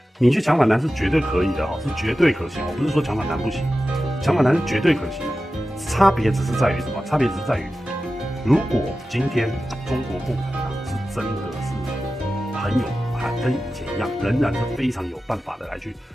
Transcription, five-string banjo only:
0.88 1.21 C4 medium
1.05 1.37 G4 medium
1.22 2.05 C4 medium
1.39 1.54 G4 medium
1.55 1.87 G4 medium
1.72 2.54 C5 medium
1.88 2.21 G4 medium
2.05 2.21 C4 medium
2.22 3.05 C4 medium
2.39 2.70 G#4 medium
2.55 2.88 C5 medium
2.72 3.18 G#4 medium
2.88 3.38 C5 medium
3.05 3.54 C4 medium
3.22 3.55 G#4 medium
3.39 3.88 C5 medium
3.55 4.37 C4 medium
3.72 4.04 G4 medium
3.88 4.21 C5 medium
4.05 4.51 G4 medium
4.21 4.70 C5 medium
4.38 4.87 C4 medium
4.54 4.87 G4 medium
4.71 5.20 C5 medium
4.87 5.70 C4 medium
5.04 5.36 G#4 medium
5.20 5.53 C5 medium
5.37 5.84 G#4 medium
5.54 6.03 C5 medium
5.70 6.19 C4 medium
5.87 6.20 G#4 medium
6.04 6.53 C5 medium
6.20 7.03 C4 medium
6.37 6.69 G4 medium
6.53 6.86 C5 medium
6.70 7.17 G4 medium
6.87 7.37 C5 medium
7.04 7.53 C4 medium
7.20 7.53 G4 medium
7.37 7.86 C5 medium
7.53 8.36 C4 medium
7.87 8.19 C5 medium
8.03 8.50 G#4 medium
8.20 8.70 C5 medium
8.37 8.86 C4 medium
8.53 9.00 G#4 medium
8.70 9.36 C5 medium
8.87 9.70 C4 medium
9.04 9.50 F4 medium
9.20 9.52 G#4 medium
9.37 9.86 C5 medium
9.53 10.00 G#4 medium
9.70 10.20 C4 medium
9.86 10.70 C5 medium
10.04 10.20 F4 medium
10.20 11.04 C4 medium
10.38 10.54 G4 medium
10.54 10.86 G4 medium
10.71 11.17 C5 medium
10.87 11.34 G4 medium
11.04 11.50 C4 medium
11.21 11.67 C5 medium
11.37 11.70 G4 medium
11.54 12.00 C4 medium
11.71 12.03 G4 medium
11.87 12.19 C5 medium
12.04 12.50 G4 medium
12.20 12.67 C5 medium
12.38 12.84 C4 medium
12.54 12.87 G4 medium
12.71 12.87 C5 medium
12.87 13.40 D4 medium
13.20 13.54 A#4 medium
13.37 13.84 C5 medium
13.54 14.57 A#4 medium
13.71 14.20 D4 medium
13.87 14.34 C5 medium
14.04 14.76 F4 medium
14.21 14.76 D4 medium
14.54 14.76 C5 medium
14.71 14.76 A#4 medium

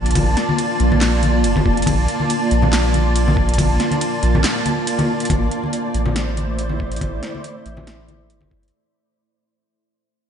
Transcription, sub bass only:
0.00 0.14 A#1 loud
0.16 0.35 A#1 loud
0.80 1.45 A#1 loud
1.44 1.86 F1 medium
1.87 2.07 A#1 loud
2.51 3.57 A#1 loud
3.58 3.78 A#1 loud
4.23 4.44 A#1 loud
5.30 5.50 A1 loud
5.94 7.00 A1 medium
7.01 7.21 A1 loud
7.66 8.31 A1 medium
8.30 8.71 G1 medium

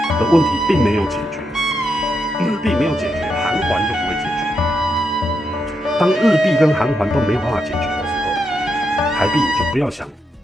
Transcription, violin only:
0.04 0.12 C#6 medium
0.10 1.07 B5 medium
1.55 1.72 C#6 medium
1.71 2.51 B5 medium
2.68 3.01 D5 medium
2.99 3.06 D#5 medium
3.04 3.14 D5 medium
3.13 3.24 D#5 medium
3.22 3.32 G#5 medium
3.30 3.64 F#5 medium
3.62 3.95 G#5 medium
3.94 4.26 F#5 medium
4.24 4.56 G#5 medium
4.56 5.48 B5 medium
5.83 6.17 D5 medium
6.16 6.79 D#5 loud
7.03 7.13 D#5 medium
7.11 7.35 D5 medium
7.34 7.43 F#5 soft
7.42 7.74 D#5 medium
7.72 8.04 F#5 medium
8.05 8.37 G#5 medium
8.36 8.69 F#5 medium
8.67 8.99 G#5 medium
8.98 9.76 B5 medium

